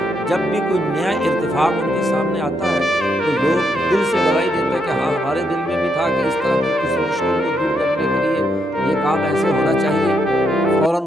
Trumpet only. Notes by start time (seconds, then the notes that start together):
Already playing: G4
0.14 G4
0.25 A4
0.33 G4
0.54 G4
0.74 A4
0.91 G4
1.03 A#4
1.11 C5
1.20 C5
1.41 A#4
1.52 A4
1.62 A#4
1.81 C5
1.87 C5
2.62 D5
2.81 D5
3.01 C5
3.20 A#4
3.37 C5
3.56 D5
3.76 C5
3.94 A#4
4.13 A4
4.32 A#4
4.49 A4
4.70 A4
4.75 G4
4.81 A4
4.87 G4
5.06 A4
5.17 G4
5.25 G4
5.67 D5
6.04 C5
6.23 A#4
6.41 C5
6.62 D5
6.78 C5
6.97 A#4
7.19 A4
7.40 A#4
7.58 C5
7.76 D5
7.96 C5
8.74 A#4
8.94 A4
9.13 G4
9.33 G4
9.44 A4
9.52 G4
9.73 G4
9.88 A4 A#4
10.07 G4
10.18 A4
10.25 G4
10.47 F4
10.65 A4
10.82 A#4